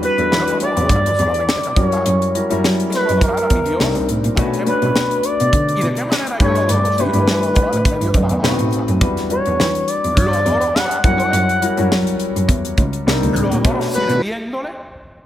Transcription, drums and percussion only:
0.03 closed hi-hat medium
0.18 closed hi-hat soft
0.32 snare medium
0.48 closed hi-hat soft
0.60 closed hi-hat medium
0.77 closed hi-hat soft
0.89 kick medium
0.89 closed hi-hat medium
1.06 closed hi-hat medium
1.19 closed hi-hat medium
1.34 closed hi-hat soft
1.49 snare loud
1.63 closed hi-hat medium
1.76 kick medium
1.76 closed hi-hat medium
1.92 closed hi-hat soft
2.06 closed hi-hat loud
2.22 closed hi-hat soft
2.35 closed hi-hat medium
2.50 closed hi-hat soft
2.64 snare loud
2.80 closed hi-hat soft
2.92 snare soft
2.92 closed hi-hat medium
3.09 closed hi-hat medium
3.21 kick medium
3.21 closed hi-hat medium
3.37 closed hi-hat medium
3.50 kick medium
3.50 closed hi-hat medium
3.66 closed hi-hat soft
3.80 snare medium
3.95 closed hi-hat soft
4.09 closed hi-hat medium
4.24 closed hi-hat soft
4.37 kick loud
4.37 closed hi-hat loud
4.53 closed hi-hat soft
4.67 closed hi-hat medium
4.82 closed hi-hat soft
4.96 snare loud
5.11 closed hi-hat medium
5.23 closed hi-hat medium
5.40 closed hi-hat medium
5.53 kick medium
5.53 closed hi-hat medium
5.68 closed hi-hat soft
5.81 closed hi-hat medium
5.97 closed hi-hat soft
6.12 snare medium
6.27 closed hi-hat soft
6.40 kick medium
6.40 closed hi-hat medium
6.55 closed hi-hat soft
6.69 closed hi-hat medium
6.85 closed hi-hat soft
6.98 closed hi-hat medium
7.13 closed hi-hat soft
7.28 snare medium
7.43 closed hi-hat medium
7.55 kick medium
7.55 closed hi-hat medium
7.73 closed hi-hat medium
7.85 kick medium
7.85 closed hi-hat medium
8.01 closed hi-hat medium
8.14 kick medium
8.14 closed hi-hat medium
8.29 closed hi-hat medium
8.44 snare loud
8.59 closed hi-hat soft
8.73 closed hi-hat medium
8.88 closed hi-hat soft
9.01 kick loud
9.01 closed hi-hat medium
9.17 snare soft
9.17 closed hi-hat soft
9.30 closed hi-hat medium
9.46 closed hi-hat soft
9.60 snare medium
9.75 closed hi-hat medium
9.88 closed hi-hat medium
10.04 closed hi-hat soft
10.17 kick medium
10.17 closed hi-hat medium
10.33 closed hi-hat soft
10.46 closed hi-hat medium
10.61 closed hi-hat soft
10.76 snare medium
10.91 closed hi-hat soft
11.04 kick medium
11.04 closed hi-hat medium
11.20 closed hi-hat soft
11.33 closed hi-hat medium
11.49 closed hi-hat soft
11.62 closed hi-hat medium
11.77 closed hi-hat soft
11.92 snare loud
12.07 closed hi-hat medium
12.20 closed hi-hat medium
12.36 closed hi-hat medium
12.49 kick medium
12.49 closed hi-hat medium
12.65 closed hi-hat medium
12.77 kick medium
12.77 closed hi-hat medium
12.93 closed hi-hat soft
13.08 snare medium
13.23 closed hi-hat medium
13.36 closed hi-hat medium
13.52 closed hi-hat soft
13.65 kick loud
13.65 closed hi-hat loud
13.81 snare soft
13.81 closed hi-hat soft
13.94 closed hi-hat medium
14.09 closed hi-hat soft

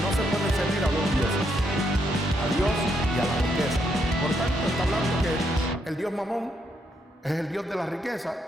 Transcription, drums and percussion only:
0.13 kick loud
0.13 ride medium
0.33 snare loud
0.49 kick loud
0.49 ride medium
0.69 snare loud
0.86 kick loud
0.86 ride medium
1.05 snare loud
1.13 kick medium
1.22 kick loud
1.22 ride medium
1.42 snare loud
1.59 kick loud
1.59 ride medium
1.78 snare loud
1.95 kick loud
1.95 ride medium
2.15 snare loud
2.31 kick loud
2.31 ride medium
2.51 snare loud
2.59 kick medium
2.68 kick loud
2.68 ride medium
2.87 snare loud
3.04 kick loud
3.04 ride medium
3.23 snare loud
3.40 kick loud
3.40 ride medium
3.59 snare loud
3.76 kick loud
3.76 ride medium
3.95 snare loud
4.03 kick medium
4.12 kick loud
4.12 ride medium
4.31 snare loud
4.48 kick loud
4.48 ride medium
4.67 snare loud
4.84 kick loud
4.84 snare medium
5.04 snare medium
5.20 kick loud
5.20 snare loud
5.40 snare loud
5.56 kick loud
5.56 splash medium

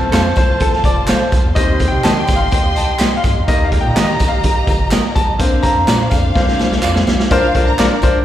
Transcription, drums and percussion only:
0.13 snare loud
0.13 clap medium
0.13 closed hi-hat medium
0.13 tambourine medium
0.36 kick medium
0.36 closed hi-hat medium
0.36 tambourine medium
0.60 kick medium
0.60 closed hi-hat medium
0.73 snare soft
0.84 kick medium
0.84 closed hi-hat medium
0.84 tambourine soft
1.07 snare loud
1.07 clap medium
1.07 closed hi-hat medium
1.07 tambourine medium
1.32 kick medium
1.32 closed hi-hat medium
1.32 tambourine medium
1.56 kick loud
1.56 closed hi-hat medium
1.56 tambourine medium
1.80 kick medium
1.80 snare soft
1.80 closed hi-hat medium
1.80 tambourine soft
2.04 snare loud
2.04 clap medium
2.04 closed hi-hat medium
2.04 tambourine medium
2.27 kick medium
2.27 closed hi-hat medium
2.27 tambourine medium
2.51 kick medium
2.51 closed hi-hat medium
2.51 tambourine soft
2.76 closed hi-hat medium
2.76 tambourine soft
2.99 snare loud
2.99 clap medium
2.99 closed hi-hat medium
2.99 tambourine medium
3.24 kick medium
3.24 closed hi-hat medium
3.24 tambourine medium
3.48 kick loud
3.48 closed hi-hat medium
3.48 tambourine medium
3.72 kick medium
3.72 snare soft
3.72 closed hi-hat medium
3.96 snare loud
3.96 clap loud
3.96 closed hi-hat medium
3.96 tambourine loud
4.20 kick medium
4.20 closed hi-hat medium
4.20 tambourine medium
4.43 kick medium
4.43 closed hi-hat medium
4.43 tambourine soft
4.67 kick medium
4.67 closed hi-hat medium
4.67 tambourine soft
4.91 snare loud
4.91 clap medium
4.91 closed hi-hat medium
4.91 tambourine medium
5.16 kick medium
5.16 closed hi-hat medium
5.16 tambourine medium
5.39 kick loud
5.39 closed hi-hat medium
5.39 tambourine medium
5.63 kick medium
5.63 snare soft
5.63 closed hi-hat medium
5.63 tambourine soft
5.88 snare loud
5.88 clap medium
5.88 closed hi-hat medium
5.88 tambourine medium
6.11 kick medium
6.11 closed hi-hat medium
6.11 tambourine medium
6.36 kick medium
6.36 snare medium
6.48 snare medium
6.59 snare medium
6.59 tambourine soft
6.72 snare medium
6.83 clap medium
6.83 tambourine medium
6.96 snare medium
7.07 snare medium
7.07 tambourine medium
7.20 snare medium
7.31 kick loud
7.31 closed hi-hat medium
7.31 tambourine medium
7.54 kick medium
7.54 snare soft
7.54 closed hi-hat medium
7.54 tambourine soft
7.79 snare loud
7.79 clap loud
7.79 closed hi-hat medium
7.79 tambourine medium
8.02 kick medium
8.02 closed hi-hat medium
8.02 tambourine medium

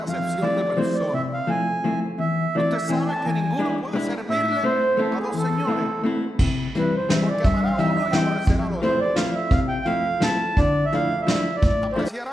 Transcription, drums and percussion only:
6.39 kick medium
6.39 crash medium
6.75 closed hi-hat soft
7.10 snare medium
7.10 closed hi-hat soft
7.44 kick medium
7.44 closed hi-hat soft
7.79 closed hi-hat soft
8.13 snare soft
8.13 closed hi-hat soft
8.47 kick medium
8.47 closed hi-hat soft
8.83 closed hi-hat soft
9.16 snare soft
9.16 closed hi-hat soft
9.51 kick medium
9.51 closed hi-hat soft
9.86 closed hi-hat soft
10.22 snare medium
10.22 closed hi-hat soft
10.57 kick medium
10.57 closed hi-hat soft
10.93 closed hi-hat soft
11.28 snare medium
11.28 closed hi-hat soft
11.62 kick medium
11.62 closed hi-hat soft
11.99 closed hi-hat soft

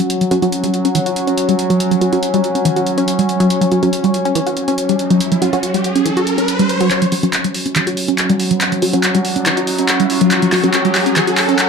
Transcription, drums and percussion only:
0.10 closed hi-hat medium
0.21 closed hi-hat medium
0.31 closed hi-hat medium
0.42 closed hi-hat soft
0.52 closed hi-hat medium
0.64 closed hi-hat soft
0.74 closed hi-hat medium
0.85 closed hi-hat soft
0.95 closed hi-hat medium
1.06 closed hi-hat soft
1.16 closed hi-hat medium
1.27 closed hi-hat soft
1.38 closed hi-hat medium
1.49 closed hi-hat soft
1.59 closed hi-hat medium
1.70 closed hi-hat soft
1.80 closed hi-hat medium
1.91 closed hi-hat soft
2.01 closed hi-hat medium
2.13 closed hi-hat soft
2.23 closed hi-hat medium
2.34 closed hi-hat soft
2.44 closed hi-hat medium
2.55 closed hi-hat soft
2.65 closed hi-hat medium
2.76 closed hi-hat soft
2.87 closed hi-hat medium
2.98 closed hi-hat soft
3.08 closed hi-hat medium
3.19 closed hi-hat soft
3.29 closed hi-hat medium
3.40 closed hi-hat soft
3.50 closed hi-hat medium
3.62 closed hi-hat soft
3.72 closed hi-hat medium
3.83 closed hi-hat soft
3.93 closed hi-hat medium
4.04 closed hi-hat soft
4.14 closed hi-hat medium
4.25 closed hi-hat soft
4.35 closed hi-hat medium
4.47 closed hi-hat soft
4.57 closed hi-hat medium
4.68 closed hi-hat soft
4.78 closed hi-hat medium
4.89 closed hi-hat medium
4.99 closed hi-hat medium
5.10 closed hi-hat medium
5.20 closed hi-hat medium
5.32 closed hi-hat medium
5.42 closed hi-hat medium
5.53 closed hi-hat medium
5.63 closed hi-hat medium
5.74 closed hi-hat soft
5.84 closed hi-hat medium
5.96 closed hi-hat soft
6.06 closed hi-hat medium
6.17 closed hi-hat medium
6.27 closed hi-hat medium
6.38 closed hi-hat medium
6.48 closed hi-hat medium
6.59 closed hi-hat medium
6.69 closed hi-hat medium
6.81 closed hi-hat medium
6.91 clap soft
6.91 closed hi-hat loud
7.02 closed hi-hat medium
7.12 open hi-hat loud
7.23 closed hi-hat medium
7.33 clap soft
7.33 closed hi-hat loud
7.44 closed hi-hat medium
7.54 open hi-hat medium
7.66 closed hi-hat medium
7.76 clap medium
7.76 closed hi-hat medium
7.87 closed hi-hat medium
7.97 open hi-hat loud
8.08 closed hi-hat medium
8.18 clap medium
8.18 closed hi-hat loud
8.29 closed hi-hat medium
8.40 open hi-hat medium
8.51 closed hi-hat medium
8.61 clap medium
8.61 closed hi-hat loud
8.72 closed hi-hat medium
8.82 open hi-hat loud
8.93 closed hi-hat medium
9.03 clap medium
9.03 closed hi-hat loud
9.15 closed hi-hat medium
9.25 open hi-hat medium
9.36 closed hi-hat medium
9.46 clap medium
9.46 closed hi-hat loud
9.57 closed hi-hat medium
9.67 open hi-hat loud
9.78 closed hi-hat medium
9.89 clap medium
9.89 closed hi-hat loud
10.00 closed hi-hat medium
10.10 open hi-hat loud
10.21 closed hi-hat medium
10.31 clap medium
10.31 closed hi-hat medium
10.42 closed hi-hat medium
10.52 clap medium
10.52 open hi-hat loud
10.64 closed hi-hat medium
10.74 clap medium
10.74 closed hi-hat loud
10.85 closed hi-hat medium
10.95 clap medium
10.95 open hi-hat loud
11.06 closed hi-hat medium
11.16 clap medium
11.16 closed hi-hat loud
11.27 closed hi-hat medium
11.37 clap medium
11.37 open hi-hat loud
11.49 closed hi-hat medium
11.59 clap medium
11.59 closed hi-hat loud

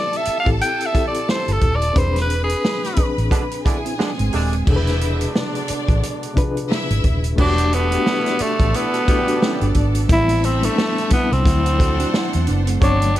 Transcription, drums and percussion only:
0.13 closed hi-hat medium
0.25 closed hi-hat medium
0.46 kick medium
0.46 closed hi-hat soft
0.61 closed hi-hat medium
0.80 closed hi-hat soft
0.95 kick medium
0.95 closed hi-hat medium
1.14 closed hi-hat medium
1.29 snare loud
1.48 closed hi-hat soft
1.61 kick medium
1.61 closed hi-hat medium
1.82 closed hi-hat medium
1.96 kick loud
1.96 closed hi-hat medium
2.16 snare soft
2.16 closed hi-hat medium
2.30 closed hi-hat medium
2.49 closed hi-hat medium
2.65 snare loud
2.84 snare soft
2.84 closed hi-hat soft
2.96 kick medium
2.96 closed hi-hat loud
3.18 closed hi-hat soft
3.31 kick loud
3.31 closed hi-hat medium
3.51 closed hi-hat soft
3.66 kick loud
3.66 closed hi-hat medium
3.86 closed hi-hat medium
4.00 snare medium
4.19 closed hi-hat soft
4.33 open hi-hat medium
4.53 closed hi-hat medium
4.67 kick loud
4.67 crash medium
4.87 snare soft
4.87 closed hi-hat medium
5.01 closed hi-hat medium
5.21 closed hi-hat medium
5.36 snare loud
5.55 closed hi-hat soft
5.68 closed hi-hat loud
5.88 kick loud
5.88 closed hi-hat soft
6.03 closed hi-hat medium
6.23 closed hi-hat medium
6.37 kick loud
6.37 closed hi-hat medium
6.57 closed hi-hat medium
6.72 snare loud
6.90 closed hi-hat soft
7.04 kick medium
7.04 closed hi-hat medium
7.24 closed hi-hat medium
7.38 kick loud
7.38 crash loud
7.58 closed hi-hat medium
7.73 closed hi-hat medium
7.92 closed hi-hat medium
8.06 snare loud
8.26 snare soft
8.26 closed hi-hat soft
8.39 closed hi-hat loud
8.60 kick medium
8.60 closed hi-hat soft
8.74 closed hi-hat medium
8.94 closed hi-hat soft
9.08 kick medium
9.08 closed hi-hat medium
9.28 closed hi-hat medium
9.42 snare loud
9.61 closed hi-hat soft
9.74 kick medium
9.74 closed hi-hat medium
9.95 closed hi-hat medium
10.09 kick loud
10.09 closed hi-hat loud
10.29 closed hi-hat medium
10.44 closed hi-hat medium
10.63 closed hi-hat medium
10.78 snare loud
10.98 closed hi-hat soft
11.10 kick loud
11.10 closed hi-hat loud
11.32 closed hi-hat soft
11.46 kick loud
11.46 closed hi-hat loud
11.66 closed hi-hat medium
11.80 kick loud
11.80 closed hi-hat medium
12.00 closed hi-hat medium
12.14 snare loud
12.33 closed hi-hat soft
12.47 closed hi-hat medium
12.67 closed hi-hat medium
12.82 kick loud
12.82 closed hi-hat medium
13.02 closed hi-hat medium
13.16 closed hi-hat medium

